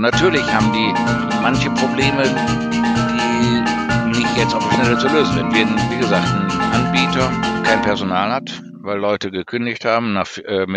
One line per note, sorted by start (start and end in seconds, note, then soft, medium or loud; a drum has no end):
0.12 0.70 A#1 medium
0.12 1.99 A#2 medium
0.12 0.20 D3 medium
0.12 1.99 D5 medium
0.12 1.99 F5 medium
0.12 1.99 C6 medium
0.12 kick medium
0.12 snare medium
0.12 muted conga soft
0.12 low agogo medium
0.12 shekere medium
0.24 0.31 D3 medium
0.36 0.43 D3 medium
0.36 1.53 D4 medium
0.36 muted conga soft
0.36 shekere medium
0.48 snare medium
0.48 low agogo medium
0.48 shekere soft
0.59 0.67 D4 medium
0.59 1.07 A#4 medium
0.59 kick medium
0.59 high conga medium
0.59 shekere medium
0.73 shekere soft
0.83 1.31 F2 medium
0.83 0.90 C4 medium
0.83 1.30 F4 medium
0.95 1.02 A#3 medium
0.95 snare medium
0.95 low agogo medium
0.95 shekere soft
1.06 1.14 D3 medium
1.06 1.99 A4 medium
1.06 kick medium
1.06 snare medium
1.06 muted conga soft
1.06 shekere medium
1.18 1.25 D3 medium
1.18 shekere soft
1.30 1.99 F4 medium
1.30 snare medium
1.30 low agogo medium
1.30 shekere medium
1.41 1.90 F2 medium
1.41 1.49 C4 medium
1.41 snare soft
1.54 1.99 D4 medium
1.54 kick medium
1.54 muted conga soft
1.54 high conga medium
1.54 shekere medium
1.65 1.72 A#3 medium
1.77 2.00 F3 medium
1.77 1.84 D4 medium
1.77 snare medium
1.77 low agogo medium
1.77 shekere medium
1.89 1.96 D4 medium
1.89 shekere soft
2.00 2.58 D#2 medium
2.00 3.42 D#3 medium
2.00 2.08 D#3 medium
2.00 3.87 G3 medium
2.00 2.25 A#3 medium
2.00 2.71 D#4 medium
2.00 2.48 G4 medium
2.00 3.88 D#5 medium
2.00 3.87 G5 medium
2.00 kick medium
2.00 snare medium
2.00 muted conga soft
2.00 low agogo medium
2.00 shekere loud
2.12 2.19 D#3 medium
2.24 2.31 D#3 medium
2.24 4.13 A#3 medium
2.24 muted conga soft
2.24 high conga medium
2.24 shekere medium
2.36 2.43 A#3 medium
2.36 snare medium
2.36 low agogo medium
2.36 shekere soft
2.47 2.55 D#4 medium
2.47 2.96 G4 medium
2.47 kick medium
2.47 low conga medium
2.47 shekere medium
2.60 shekere soft
2.71 3.20 A#1 medium
2.71 2.79 A#3 medium
2.71 3.18 D#4 medium
2.71 low conga medium
2.71 shekere medium
2.83 2.90 G3 medium
2.83 snare medium
2.83 low agogo medium
2.83 shekere soft
2.95 3.02 D#3 medium
2.95 3.88 A4 medium
2.95 kick medium
2.95 snare medium
2.95 shekere medium
3.07 3.14 D#3 medium
3.07 shekere soft
3.18 3.87 D#4 medium
3.18 snare medium
3.18 low agogo medium
3.18 shekere medium
3.31 3.79 A#1 medium
3.31 3.38 A#3 medium
3.31 snare soft
3.42 3.66 D3 medium
3.42 kick medium
3.42 muted conga soft
3.42 high conga medium
3.42 shekere loud
3.54 3.61 G3 medium
3.65 3.91 C3 medium
3.65 3.72 D#4 medium
3.65 snare medium
3.65 high conga medium
3.65 low agogo medium
3.65 shekere medium
3.78 3.85 D#4 medium
3.78 shekere soft
3.89 4.47 A#1 loud
3.89 5.75 A#2 medium
3.89 3.96 D3 medium
3.89 5.77 D5 medium
3.89 5.77 F5 medium
3.89 5.77 C6 medium
3.89 kick medium
3.89 snare medium
3.89 low agogo medium
3.89 shekere loud
4.01 4.08 D3 medium
4.12 4.20 D3 medium
4.12 5.76 D4 medium
4.12 muted conga soft
4.12 shekere medium
4.24 4.31 C4 medium
4.24 snare medium
4.24 low agogo medium
4.24 shekere soft
4.36 4.44 D4 medium
4.36 4.84 A#4 medium
4.36 kick medium
4.36 snare soft
4.36 high conga medium
4.36 shekere medium
4.49 shekere soft
4.60 5.08 F2 medium
4.60 4.67 C4 medium
4.60 5.07 F4 medium
4.60 shekere medium
4.71 4.78 A#3 medium
4.71 snare medium
4.71 low agogo medium
4.71 shekere soft
4.83 4.91 D3 medium
4.83 5.75 A4 medium
4.83 kick medium
4.83 snare medium
4.83 muted conga soft
4.83 shekere medium
4.95 5.02 D3 medium
4.95 shekere soft
5.06 6.02 F4 medium
5.06 snare medium
5.06 high conga medium
5.06 low agogo medium
5.19 5.67 F2 medium
5.19 5.26 C4 medium
5.19 snare soft
5.30 5.53 D3 medium
5.30 kick medium
5.30 muted conga soft
5.30 high conga medium
5.30 shekere loud
5.43 5.50 A#3 medium
5.53 5.78 D#3 medium
5.53 5.61 D4 medium
5.53 snare medium
5.53 low agogo medium
5.53 shekere medium
5.66 5.73 D4 medium
5.66 shekere soft
5.77 6.35 F1 medium
5.77 7.18 F3 medium
5.77 5.85 F3 medium
5.77 7.65 F5 medium
5.77 7.65 A5 medium
5.77 7.65 C6 medium
5.77 kick medium
5.77 snare medium
5.77 low agogo medium
5.77 shekere loud
5.90 snare soft
5.90 shekere soft
6.01 6.08 F3 medium
6.01 7.64 F4 medium
6.01 muted conga soft
6.01 high conga medium
6.01 shekere medium
6.12 6.20 C4 medium
6.12 snare medium
6.12 low agogo medium
6.12 shekere soft
6.25 6.32 F4 medium
6.25 6.49 A4 medium
6.25 kick medium
6.25 low conga medium
6.25 shekere medium
6.49 6.96 C2 medium
6.49 6.55 C4 medium
6.49 6.72 A4 medium
6.49 low conga medium
6.49 shekere medium
6.60 6.67 A3 medium
6.60 snare medium
6.60 low agogo medium
6.60 shekere soft
6.72 6.79 F3 medium
6.72 6.95 A4 medium
6.72 kick medium
6.72 snare medium
6.72 shekere medium
6.84 6.91 F3 medium
6.84 shekere soft
6.96 7.64 A4 medium
6.96 snare medium
6.96 low agogo medium
6.96 shekere medium
7.07 7.55 C2 medium
7.07 7.14 C4 medium
7.07 snare soft
7.07 shekere soft
7.19 7.43 G3 medium
7.19 kick medium
7.19 high conga medium
7.19 shekere medium
7.31 7.38 A3 medium
7.31 high conga medium
7.31 shekere soft
7.43 7.67 A3 medium
7.43 7.50 F4 medium
7.43 snare medium
7.43 low conga medium
7.43 low agogo medium
7.43 shekere medium
7.55 7.62 F4 medium
7.55 low conga medium
7.55 shekere soft
7.66 7.89 A#1 medium
7.66 7.87 A#2 medium
7.66 7.89 D3 medium
7.66 7.88 F3 medium
7.66 7.78 A#3 medium
7.66 7.88 C4 medium
7.66 7.89 D4 medium
7.66 7.89 F4 medium
7.66 7.89 A#4 medium
7.66 7.89 C5 medium
7.66 7.89 D5 medium
7.66 snare medium
7.66 muted conga medium
7.66 low agogo medium
7.66 shekere medium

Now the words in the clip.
Natürlich haben die manche Probleme, die nicht jetzt auf die Schnelle zu lösen sind. Wir, wie gesagt, ein Anbieter, kein Personal hat, weil Leute gekündigt haben nach, äh, mit